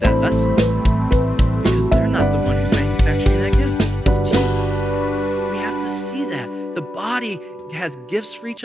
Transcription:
<<
  \new Staff \with { instrumentName = "Felt piano" } { \time 4/4 \key g \major \tempo 4 = 112 c''4 b'4 b'4 fis'8 e''8 | d''2 g'4. r8 | b'1~ | b'1 | }
  \new Staff \with { instrumentName = "Grand piano" } { \time 4/4 \key g \major <a c' e' b''>2.~ <a c' e' b''>8 <a c' e' b'>8 | <g d' b' fis''>2.~ <g d' b' fis''>8 <g d' fis' b'>8 | <g d' fis' b'>1~ | <g d' fis' b'>1 | }
  \new Staff \with { instrumentName = "Analog synth pad" } { \time 4/4 \key g \major <g a c'>1 | <g d' b' fis''>1 | <g d' fis' b'>1~ | <g d' fis' b'>1 | }
  \new Staff \with { instrumentName = "Fingered electric bass" } { \clef bass \time 4/4 \key g \major a,,8 a,,8 a,,8 a,,8 a,,8 a,,8 a,,8 a,,8 | g,,8 g,,8 g,,8 g,,8 g,,8 g,,8 g,,8 g,,8 | g,,1~ | g,,1 | }
  \new DrumStaff \with { instrumentName = "Drums" } \drummode { \time 4/4 <hh bd>8 hh8 <hh sn>8 <hh bd>8 <hh bd>8 <hh bd>8 <hh sn>8 <hh bd>8 | hh8 hh8 <hh sn>8 <hh bd>8 <hh bd>8 <hh bd>8 <hh sn>8 <hh bd>8 | <cymc sn>4 r4 r4 r4 | r4 r4 r4 r4 | }
>>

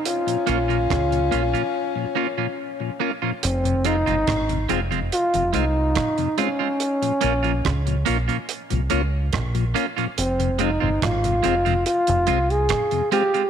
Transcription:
<<
  \new Staff \with { instrumentName = "Trombone" } { \time 4/4 \key f \minor \tempo 4 = 71 f'2. r4 | c'8 ees'4 r8 f'8 ees'4 des'8~ | des'4. r2 r8 | c'8 ees'8 f'4 f'8. aes'8. g'8 | }
  \new Staff \with { instrumentName = "Clean electric guitar" } { \time 4/4 \key f \minor r8 <bes des' f'>16 <bes des' f'>16 r8 <bes des' f'>16 <bes des' f'>16 r8 <bes des' f'>16 <bes des' f'>16 r8 <bes des' f'>16 <bes des' f'>16 | r8 <aes c' f'>16 <aes c' f'>16 r8 <aes c' f'>16 <aes c' f'>16 r8 <aes c' f'>16 r8. <aes c' f'>16 <aes c' f'>16 | r8 <bes des' f'>16 <bes des' f'>16 r8 <bes des' f'>16 <bes des' f'>16 r8 <bes des' f'>16 r8. <bes des' f'>16 <bes des' f'>16 | r8 <aes c' f'>16 <aes c' f'>16 r8 <aes c' f'>16 <aes c' f'>16 r8 <aes c' f'>16 r8. <aes c' f'>16 <aes c' f'>16 | }
  \new Staff \with { instrumentName = "Tenor saxophone" } { \time 4/4 \key f \minor des'2.~ des'8 r8 | r1 | r1 | r1 | }
  \new Staff \with { instrumentName = "Tonewheel organ" } { \time 4/4 \key f \minor r8 <bes des' f'>8 r8 <bes des' f'>8 r8 <bes des' f'>8 r8 <bes des' f'>8 | r8 <aes c' f'>8 r8 <aes c' f'>8 r8 <aes c' f'>8 r8 <aes c' f'>8 | r8 <bes des' f'>8 r8 <bes des' f'>8 r8 <bes des' f'>8 r8 <bes des' f'>8 | r8 <aes c' f'>8 r8 <aes c' f'>8 r8 <aes c' f'>8 r8 <aes c' f'>8 | }
  \new Staff \with { instrumentName = "Tonewheel organ" } { \clef bass \time 4/4 \key f \minor r16 <bes, f>16 r16 <bes, f>16 r16 <bes, f>16 r16 <bes, f>16 r16 <bes, f>16 r16 <bes, f>16 r16 <bes, f>16 r16 <bes, f>16 | r16 <f, c>16 r16 <f, c>16 r16 <f, c>16 r16 <f, c>16 r16 <f, c>16 r8. <f, c>16 r8 | r16 <bes, f>16 r16 <bes, f>16 r16 <bes, f>16 r16 <bes, f>16 r16 <bes, f>16 r8. <bes, f>16 r16 <bes, f>16 | r16 <f, c>16 r16 <f, c>16 r16 <f, c>16 r16 <f, c>16 r16 <f, c>16 r8. <f, c>16 r8 | }
  \new Staff \with { instrumentName = "Fingered electric bass" } { \clef bass \time 4/4 \key f \minor r8 bes,,8 des,8 bes,,16 r2 r16 | f,,8. g,,16 aes,,8 f,,8 r16 f,,16 c,8 r4 | r8 bes,,8 des,8 bes,,16 r8 c,16 des,8 bes,,8 r8 | f,,8. g,,16 aes,,8 f,,8 r16 f,,16 c,8 r4 | }
  \new DrumStaff \with { instrumentName = "Drums" } \drummode { \time 4/4 hh16 hh16 hh16 hh16 <hh bd ss>16 hh16 hh16 hh16 r4 r4 | hh16 hh16 hh16 hh16 <hh bd ss>16 hh16 hh16 hh16 hh16 hh16 hh8 <hh bd ss>16 hh16 hh8 | hh16 hh16 hh16 hh16 <hh bd ss>16 hh16 hh16 hh16 hh16 hh16 hh8 <hh bd ss>16 hh16 hh16 hh16 | hh16 hh16 hh8 <hh bd ss>16 hh16 hh16 hh16 hh16 hh16 hh16 hh16 <hh bd ss>16 hh16 hh16 hh16 | }
>>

